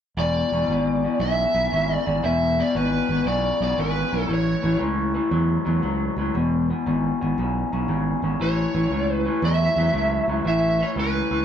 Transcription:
0.17 fingered electric bass E1, clean electric guitar E2 B2, lead electric guitar D5
0.52 fingered electric bass E1, clean electric guitar E2 B2
0.68 fingered electric bass G#1, clean electric guitar E2 B2
1.04 clean electric guitar E2 B2
1.19 fingered electric bass B1, clean electric guitar E2 C#3, lead electric guitar E5
1.54 fingered electric bass B1, clean electric guitar E2 C#3
1.72 fingered electric bass G#1, clean electric guitar E2 C#3
1.95 lead electric guitar D5
2.06 fingered electric bass G#1, clean electric guitar E2 C#3
2.23 fingered electric bass E1, clean electric guitar E2 B2, lead electric guitar E5
2.59 clean electric guitar E2 B2, lead electric guitar D5
2.75 fingered electric bass G#1, clean electric guitar E2 B2, lead electric guitar B4
3.09 fingered electric bass G#1, clean electric guitar E2 B2
3.26 fingered electric bass B1, clean electric guitar E2 C#3, lead electric guitar D5
3.60 fingered electric bass B1, clean electric guitar E2 C#3, lead electric guitar D5
3.78 fingered electric bass G#1, clean electric guitar E2 C#3, lead electric guitar B4
4.12 fingered electric bass B1, clean electric guitar E2 C#3
4.27 fingered electric bass A1, clean electric guitar A2 E3
4.34 lead electric guitar C#5
4.62 fingered electric bass A1, clean electric guitar A2 E3
4.79 fingered electric bass C#2, clean electric guitar A2 E3
5.14 clean electric guitar A2 E3
5.31 fingered electric bass E2, clean electric guitar A2 F#3
5.65 fingered electric bass E2, clean electric guitar A2 F#3
5.82 fingered electric bass C#2, clean electric guitar A2 F#3
6.16 fingered electric bass C#2, clean electric guitar A2 F#3
6.34 fingered electric bass E1, clean electric guitar E2 B2
6.70 clean electric guitar E2 B2
6.86 fingered electric bass G#1, clean electric guitar E2 B2
7.21 fingered electric bass G#1, clean electric guitar E2 B2
7.38 fingered electric bass B1, clean electric guitar E2 C#3
7.72 fingered electric bass B1, clean electric guitar E2 C#3
7.88 fingered electric bass G#1, clean electric guitar E2 C#3
8.22 fingered electric bass G#1, clean electric guitar E2 C#3
8.40 fingered electric bass A1, clean electric guitar A2 E3, lead electric guitar C#5
8.74 fingered electric bass A1, clean electric guitar A2 E3
8.90 fingered electric bass C#2, clean electric guitar A2 E3
9.15 lead electric guitar B4
9.26 clean electric guitar A2 E3
9.42 fingered electric bass E2, clean electric guitar A2 F#3, lead electric guitar E5
9.76 fingered electric bass E2, clean electric guitar A2 F#3
9.93 fingered electric bass C#2, clean electric guitar A2 F#3
10.28 fingered electric bass C#2, clean electric guitar A2 F#3
10.44 fingered electric bass A1, clean electric guitar A2 E3, lead electric guitar E5
10.80 clean electric guitar A2 E3, lead electric guitar C#5
10.96 fingered electric bass C#2, clean electric guitar A2 E3, lead electric guitar B4
11.30 fingered electric bass C#2, clean electric guitar A2 E3

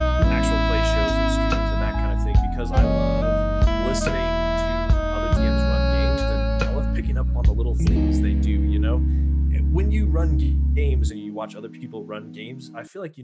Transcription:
Already playing: sub bass B1, fm electric piano E3 G#3 B3 D#4, tenor saxophone D#4
0.19 fm electric piano E3 G#3, kick, closed hi-hat
0.23 sub bass A1, fm electric piano B3 C#4, tenor saxophone E4
1.08 sub bass G#1, closed hi-hat
1.50 cross-stick, closed hi-hat
1.94 sub bass A1, fm electric piano G#5
2.35 sub bass E1, fm electric piano F#5, kick, closed hi-hat
2.73 fm electric piano E3, tenor saxophone C4
2.77 sub bass F#1, fm electric piano G#3 A#3, tenor saxophone C#4, kick, closed hi-hat
2.84 fm electric piano D#5
3.23 tenor saxophone D#4
3.62 sub bass E1, kick, closed hi-hat
3.67 tenor saxophone E4
4.01 tenor saxophone D#4, closed hi-hat
4.07 tenor saxophone E4, cross-stick
4.86 tenor saxophone E4, kick, closed hi-hat
4.93 tenor saxophone D#4
5.30 sub bass B1, fm electric piano E3 F#3, kick, closed hi-hat
5.36 fm electric piano A3 C#4, tenor saxophone C#4
6.18 sub bass A1, closed hi-hat
6.59 cross-stick, closed hi-hat
7.04 sub bass B1
7.44 sub bass B1, kick, closed hi-hat
7.80 fm electric piano E3
7.85 sub bass C#2, fm electric piano G#3, kick, ride
7.91 fm electric piano B3
7.96 fm electric piano D#4

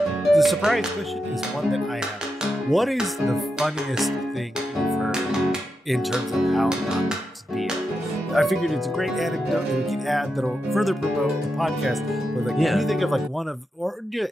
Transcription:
0.05 nylon-string guitar F#2 C#3 F#3 A3 C#4 F#4 C#5
0.25 nylon-string guitar F#3 A3 C#4 F#4 D5
0.44 nylon-string guitar F#3 A3 C#4 F#4 B4, clap
0.51 nylon-string guitar C#3 F#3 A3 C#4 F#4
0.55 nylon-string guitar C#3 F#3 A3 C#4 F#4
0.60 nylon-string guitar C#3 F#3 A3 C#4 F#4
0.64 nylon-string guitar F#2 C#3 F#3 A3 C#4 F#4 G#4, clap
0.83 nylon-string guitar A4, muted nylon-string guitar stroke, clap
1.05 nylon-string guitar F#4
1.23 nylon-string guitar A2 F#3 A3 C#4 F#4
1.43 nylon-string guitar B2 F#3 A3 C#4 F#4, clap
1.62 nylon-string guitar C#3 G#3 C#4 F4 G#4
1.81 nylon-string guitar C#4 F4 G#4
2.01 muted nylon-string guitar stroke, clap
2.21 nylon-string guitar C#4 F4 G#4, clap
2.41 nylon-string guitar C#3 G#3 C#4 F4 G#4, clap
2.61 nylon-string guitar C#4 F4 G#4
2.80 muted nylon-string guitar stroke
2.99 nylon-string guitar C#4 F4 G#4, clap
3.18 nylon-string guitar C#3 G#3 C#4 F4 G#4
3.38 nylon-string guitar C#4 F4 G#4
3.57 muted nylon-string guitar stroke, clap
3.77 nylon-string guitar C#4 F4 G#4, clap
3.96 nylon-string guitar C#3 G#3 C#4 F4 G#4, clap
4.16 nylon-string guitar C#4 F4 G#4
4.36 muted nylon-string guitar stroke
4.55 nylon-string guitar C#4 F4 G#4, clap
4.74 nylon-string guitar F#2 C#3 F#3 A3 C#4 F#4
5.14 nylon-string guitar F#3 A3 C#4 F#4, clap
5.24 nylon-string guitar C#3 F#3 A3 C#4 F#4
5.29 nylon-string guitar C#3 F#3 A3 C#4 F#4
5.33 nylon-string guitar F#2 C#3 F#3 A3 C#4 F#4, clap
5.53 muted nylon-string guitar stroke, clap
5.92 nylon-string guitar F#3 A3 C#4 F#4
6.13 nylon-string guitar F#3 A3 C#4 F#4, clap
6.32 nylon-string guitar F#2 C#3 F#3 A3 C#4 F#4
6.70 nylon-string guitar F#3 A3 C#4 F#4, clap
6.76 nylon-string guitar C#3 F#3 A3 C#4 F#4
6.81 nylon-string guitar C#3 F#3 A3 C#4 F#4
6.85 nylon-string guitar C#3 F#3 A3 C#4 F#4
6.90 nylon-string guitar F#2 C#3 F#3 A3 C#4 F#4, clap
7.09 muted nylon-string guitar stroke, clap
7.48 nylon-string guitar F#3 A3 C#4 F#4
7.69 nylon-string guitar F#3 A3 C#4 F#4, clap
7.89 nylon-string guitar E2 B2 E3 G#3 B3 F#4 G#4
7.95 nylon-string guitar B2 E3 G#3 B3 F#4
8.00 nylon-string guitar B2 E3 G#3 B3 F#4 A4
8.05 nylon-string guitar B2 E3 G#3 B3 F#4
8.09 nylon-string guitar E2 B2 E3 G#3 B3 E4 F#4
8.15 nylon-string guitar B4
8.28 nylon-string guitar E3 G#3 B3 E4 F#4 C#5
8.34 nylon-string guitar D5
8.42 nylon-string guitar C#5
8.50 nylon-string guitar F#4
8.55 nylon-string guitar B4
8.67 nylon-string guitar B2 G#4, muted nylon-string guitar stroke
8.88 nylon-string guitar E4
8.94 nylon-string guitar G#4
9.07 nylon-string guitar E3 G#3 B3 F#4
9.20 nylon-string guitar E4
9.26 nylon-string guitar D3 E3 G#3 B3 F#4
9.34 nylon-string guitar E4
9.45 nylon-string guitar C#3 F3 G#3 C#4 D4 F4
9.51 nylon-string guitar F3 G#3 C#4 F4
9.56 nylon-string guitar F3 G#3 C#4 F4
9.60 nylon-string guitar F3 G#3 C#4 F4
9.65 nylon-string guitar C#3 F3 G#3 C#4 F4 G#4
9.84 nylon-string guitar G#3 C#4 F4
10.06 nylon-string guitar G#3
10.24 nylon-string guitar C#3, muted nylon-string guitar stroke
10.45 nylon-string guitar C#5
10.63 nylon-string guitar F3 G#3 C#4 F4
10.83 nylon-string guitar G#3 C#4 F4
11.02 nylon-string guitar D3 A3 D4 F#4 G#4
11.15 nylon-string guitar A4
11.22 nylon-string guitar A3 D4 F#4
11.29 nylon-string guitar B4
11.41 nylon-string guitar A3 C#5, muted nylon-string guitar stroke
11.61 nylon-string guitar A3 D4 F#4
11.68 nylon-string guitar D3 B4
11.72 nylon-string guitar D3 A3 D4 F#4
11.77 nylon-string guitar A3 D4 F#4
11.81 nylon-string guitar A2 D3 A3 D4 F#4 G#4
12.00 nylon-string guitar A3 D4 F#4
12.08 nylon-string guitar G#4
12.20 nylon-string guitar A3 A4, muted nylon-string guitar stroke
12.39 nylon-string guitar A3 D4 F#4
12.49 nylon-string guitar F#4
12.59 nylon-string guitar D3 A3 D4 F#4
12.79 nylon-string guitar A3 D4 F#4
12.89 nylon-string guitar F#4
12.98 nylon-string guitar F#3 G#4, muted nylon-string guitar stroke
13.18 nylon-string guitar A3 D4 F#4 A4

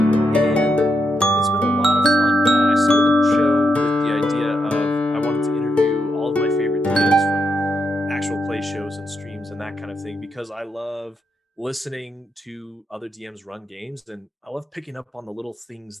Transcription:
Already playing: string section D2 A2 F#3, nylon-string guitar D3 A3 B4, glockenspiel D6
0.13 nylon-string guitar C5
0.35 nylon-string guitar F#4 D5
0.56 nylon-string guitar F#5
0.78 nylon-string guitar A4
1.20 nylon-string guitar G2, glockenspiel D6
1.62 nylon-string guitar B3
1.85 glockenspiel E6
2.04 nylon-string guitar D4, glockenspiel G6
2.45 nylon-string guitar B3, glockenspiel E6
2.88 nylon-string guitar D4, glockenspiel D6
3.32 nylon-string guitar B3
3.75 nylon-string guitar D3
4.22 nylon-string guitar B4
4.71 nylon-string guitar D3
5.23 nylon-string guitar F#4
5.77 nylon-string guitar A4
6.36 nylon-string guitar F#4
6.85 nylon-string guitar G2
6.90 nylon-string guitar D3
6.95 nylon-string guitar D4, glockenspiel G6
7.01 nylon-string guitar G4
7.06 nylon-string guitar B4
7.11 nylon-string guitar G5

